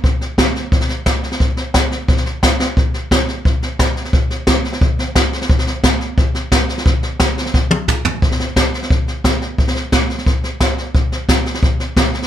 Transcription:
\new DrumStaff \with { instrumentName = "Drums" } \drummode { \time 4/4 \tempo 4 = 176 <bd sn>8 sn8 <hhp bd sn>8 sn8 <bd sn>16 sn16 sn8 <hhp bd sn>8 sn16 sn16 | <bd sn>8 sn8 <hhp bd sn>8 sn8 <bd sn>16 sn16 sn8 <hhp bd sn>8 sn8 | <bd sn>8 sn8 <hhp bd sn>8 sn8 <bd sn>8 sn8 <hhp bd sn>8 sn16 sn16 | <bd sn>8 sn8 <hhp bd sn>8 sn16 sn16 <bd sn>8 sn8 <hhp bd sn>8 sn16 sn16 |
<bd sn>16 sn16 sn8 <hhp bd sn>8 sn8 <bd sn>8 sn8 <hhp bd sn>8 sn16 sn16 | <bd sn>8 sn8 <hhp bd sn>8 sn16 sn16 <bd sn>8 tommh8 <hhp bd toml>8 tomfh8 | <bd sn>16 sn16 sn8 <hhp bd sn>8 sn16 sn16 <bd sn>8 sn8 <hhp bd sn>8 sn8 | <bd sn>16 sn16 sn8 <hhp bd sn>8 sn16 sn16 <bd sn>8 sn8 <hhp bd sn>8 sn8 |
<bd sn>8 sn8 <hhp bd sn>8 sn16 sn16 <bd sn>8 sn8 <hhp bd sn>8 sn16 sn16 | }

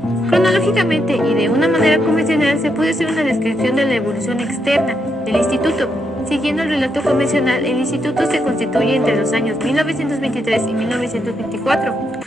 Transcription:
<<
  \new Staff \with { instrumentName = "Felt piano" } { \time 3/4 \key a \dorian \tempo 4 = 103 << { r8 cis''4. ais'8. b'16 | a'2 r4 | c''2 e''4 | d''8 c''2 r8 |
d''2 fis''4 | e''8 d''2 r8 | e''2 g''4 | } \\ { r8 <e' fis'>4. <cis' e'>4 | <c' e'>2 r4 | <e' g'>2 <g' c''>4 | g'8 <e' g'>2 r8 |
<fis' a'>2 <a' d''>4 | <a' c''>8 <fis' a'>2 r8 | <g' c''>2 <c'' e''>4 | } >> }
  \new Staff \with { instrumentName = "Felt piano" } { \clef bass \time 3/4 \key a \dorian ais,8 fis8 ais8 fis8 e8 fis8 | a,8 a8 e8 a8 e8 a8 | a,8 e8 g8 c'8 g8 c'8 | e,8 e8 g8 c'8 g8 c'8 |
b,8 fis8 d'8 b,8 d'8 fis8 | d8 a8 c'8 d8 c'8 a8 | a,8 e8 g8 e'8 g8 c'8 | }
>>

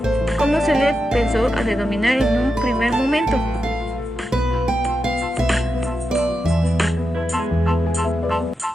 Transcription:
<<
  \new Staff \with { instrumentName = "Steel-string acoustic guitar" } { \time 6/8 \key a \minor \tempo 4. = 56 c''8 a''8 g''8 f''8 e''8 r8 | d''8 b''8 a''8 g''8 f''8 r8 | b'8 g''8 f''8 e''4 d''8 | e''2 r4 | }
  \new Staff \with { instrumentName = "Clean electric guitar" } { \time 6/8 \key a \minor r8 d'16 g'8. c'4.~ | c'8 r8 f'16 a'16 b'4.~ | b'4 r2 | r4 e'16 gis4.~ gis16 | }
  \new Staff \with { instrumentName = "Felt piano" } { \time 6/8 \key a \minor << { r2. | r2. | r2. | r2 gis''16 e''16 d''8 | } \\ { a16 e16 a16 c'16 a8 a16 e'16 a16 e'16 a16 e'16 | a16 f'16 a'16 f'16 a'16 f'16 a16 f'16 a'16 f'16 a'16 f'16 | b16 f'16 b16 f'16 b16 f'16 b16 f'16 b16 f'16 b16 f'16 | e16 b16 gis'16 b16 b'16 b16 e16 b16 gis'16 b16 b'16 b16 | } >> }
  \new Staff \with { instrumentName = "Fretless electric bass" } { \clef bass \time 6/8 \key a \minor a,,4. a,,4. | a,,4. a,,4. | b,,4. b,,4. | e,4. e,4. | }
>>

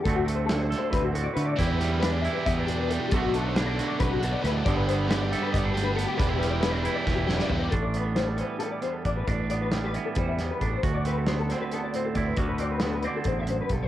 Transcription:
<<
  \new Staff \with { instrumentName = "Clean electric guitar" } { \time 7/8 \key a \dorian \tempo 4 = 136 a'16 fis'16 a'16 c''16 a'16 c''16 a'16 c''16 b'16 fis'16 a'16 d''16 b'16 d''16 | d''16 b'16 c''16 b'16 b'16 d''16 e''16 b'16 e''16 b'16 g'16 b'16 a'16 g'16 | a'16 fis'16 a'16 c''16 b'16 d''16 b'16 d''16 b'16 fis'16 a'16 d''16 b'16 d''16 | d''16 b'16 c''16 b'16 b'16 d''16 e''16 b'16 d''16 b'16 g'16 b'16 a'16 g'16 |
b'16 g'16 b'16 d''16 b'16 d''16 b'16 d''16 b'16 g'16 b'16 d''16 b'16 d''16 | a'16 d''16 b'16 a'16 c''16 a'16 c''16 b'16 a'16 d''16 c''16 a'16 d''16 b'16 | d''16 b'16 d''16 b'16 g'16 b'16 d''16 a'16 c''16 e''16 c''16 b'16 a'16 c''16 | a'16 d''16 b'16 a'16 c''16 a'16 c''16 b'16 a'16 d''16 c''16 a'16 d''16 b'16 |
d''16 b'16 d''16 b'16 a'16 b'16 d''16 a'16 c''16 e''16 c''16 b'16 a'16 c''16 | }
  \new Staff \with { instrumentName = "Overdriven electric guitar" } { \time 7/8 \key a \dorian r2. r8 | <e b e' g'>8 <b e' g'>8 <e b e' g'>8 <b e' g'>4 <b e' g'>8 <e b e' g'>8 | <b, fis b d' fis'>8 <b d' fis'>8 <b, fis b d' fis'>8 <b d' fis'>4 <b d' fis'>8 <fis b d' fis'>8 | <g b d' g'>8 <b d' g'>8 <g b d' g'>8 <b d' g'>4 <b d' g'>8 <g b d' g'>8 |
<e b e' g'>8 <b e' g'>8 <e b e' g'>8 <b e' g'>4 <b e' g'>8 <e b e' g'>8 | r2. r8 | r2. r8 | r2. r8 |
r2. r8 | }
  \new Staff \with { instrumentName = "Clean electric guitar" } { \time 7/8 \key a \dorian << { <d a c' fis'>8 a8 c'8 a'8 c'8 fis'8 a8 | e'8 g8 d'8 e'8 b16 d'16 d'8 g8 | <d a d' fis'>8 a8 d'8 fis'2 | <d b d'>8 b8 d'8 a'8 b16 d'8. b8 |
d'16 e'16 g8 b16 d'16 e'2 | d'8 b8 g8 b8 g8 b8 d'8 | d'8 b8 g8 b8 g8 b8 d'8 | fis'8 c'8 b8 c'8 b8 c'8 e'8 |
fis'8 c'8 b8 c'2 | } \\ { d,4 d4. a,4 | e,4 e4. b,4 | b,4 d4 c8 b,8 a,8 | g,4 d4. d,4 |
e,4 e4 e,8 fis,8 g,8 | a,4. e4 e,4 | a,4. e4 e,4 | d,4. d4 a,4 |
d,4. d8 e,8 fis,8 g,8 | } >> }
  \new Staff \with { instrumentName = "Fingered electric bass" } { \clef bass \time 7/8 \key a \dorian d,2 d,4 d8 | e,2 e,4. | b,,2 b,,4 d,8 | g,,2 g,,4. |
e,,2 e,,4 e,8 | a,,2 r4 a,,8 | a,,2 e,4 a,,8 | d,2 r4 d,8 |
d,2 a,,4 b,,8 | }
  \new DrumStaff \with { instrumentName = "Drums" } \drummode { \time 7/8 <hh bd>8 hh8 <hh sn>8 <hh sn>8 <hh bd sn>8 hh8 hh8 | <hh bd>8 <hh sn>8 <hh sn>8 hh8 <hh bd>8 hh8 hh8 | <hh bd>8 hh8 <hh sn>8 <hh sn>8 <hh bd>8 hh8 <hh sn>8 | <hh bd>8 hh8 <hh sn>8 <hh sn>8 <hh bd>8 <hh sn>8 hh8 |
<hh bd>8 <hh sn>8 <hh sn>8 hh8 <bd sn>8 sn16 sn16 tomfh8 | <hh bd>8 hh8 <hh sn>8 hh8 hh8 hh8 <hh bd>8 | <hh bd>8 hh8 <hh sn>8 hh8 <hh bd>8 <hh sn>8 <hh bd>8 | <hh bd>8 hh8 <hh sn>8 <hh sn>8 hh8 hh8 <hh bd>8 |
<hh bd>8 hh8 <hh sn>8 hh8 <hh bd>8 hh8 <hh bd>8 | }
>>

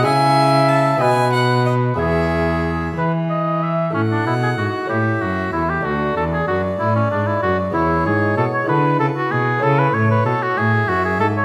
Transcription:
<<
  \new Staff \with { instrumentName = "Violin" } { \time 6/8 \key e \major \tempo 4. = 63 gis''4 a''8 gis''8 fis''8 dis''8 | e''4. r4. | \key a \major fis''4. e''4. | d''2. |
cis''4. b'4. | cis''4. e''4. | }
  \new Staff \with { instrumentName = "Oboe" } { \time 6/8 \key e \major e''4. b'4. | gis'4. b'8 dis''8 e''8 | \key a \major cis'16 d'16 e'16 gis'16 fis'8 g'8 fis'8 e'16 g'16 | fis'8 a'16 gis'16 fis'8 e'16 cis'16 d'16 e'16 fis'8 |
e'8 gis'8 a'16 cis''16 b'8 a'16 fis'16 gis'8 | a'16 b'16 cis''16 b'16 a'16 fis'16 gis'8 fis'16 gis'16 a'16 cis''16 | }
  \new Staff \with { instrumentName = "Lute" } { \time 6/8 \key e \major <gis e' e''>4. <b fis' dis''>4. | <b gis' e''>2. | \key a \major <a e'>4. <a cis' e'>4. | <a d'>2. |
<gis b e'>4. <gis b e'>4. | <a cis' e'>2. | }
  \new Staff \with { instrumentName = "Lute" } { \clef bass \time 6/8 \key e \major cis4. b,4. | e,4. e4. | \key a \major a,8 b,8 gis,8 a,8 fis,8 e,8 | d,8 e,8 fis,8 a,8 gis,8 fis,8 |
e,8 gis,8 b,8 d8 cis8 b,8 | cis8 a,8 b,8 a,8 fis,8 gis,8 | }
  \new Staff \with { instrumentName = "Cello" } { \clef bass \time 6/8 \key e \major cis4. b,4. | e,4. e4. | \key a \major a,8 b,8 gis,8 a,8 fis,8 e,8 | d,8 e,8 fis,8 a,8 gis,8 fis,8 |
e,8 gis,8 b,8 d8 cis8 b,8 | cis8 a,8 b,8 a,8 fis,8 gis,8 | }
>>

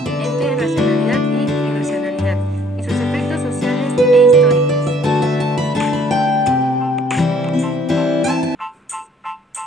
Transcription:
<<
  \new Staff \with { instrumentName = "Steel-string acoustic guitar" } { \time 3/4 \key d \mixolydian \tempo 4 = 84 d''16 b'16 a'16 e'16 d'8 d'4.~ | d'4. r4 b'8 | d''16 e''16 d''16 e''16 a''16 e''16 a''16 b''16 a''16 b''16 g''8~ | g''4. r4 a''16 a''16 | }
  \new Staff \with { instrumentName = "Steel-string acoustic guitar" } { \time 3/4 \key d \mixolydian << { r4 <d a d' fis'>4 <d a d' fis'>8 <d' fis'>8 | r4 <d g b g'>4 <d g b g'>4 | r4 <d a d' fis'>4 <d a d'>4 | r4 <e g c' e'>8 <c' e'>8 <e g c' e'>8 <c' e'>8 | } \\ { d2 r4 | g,2 r4 | d2 r4 | c2 r4 | } >> }
>>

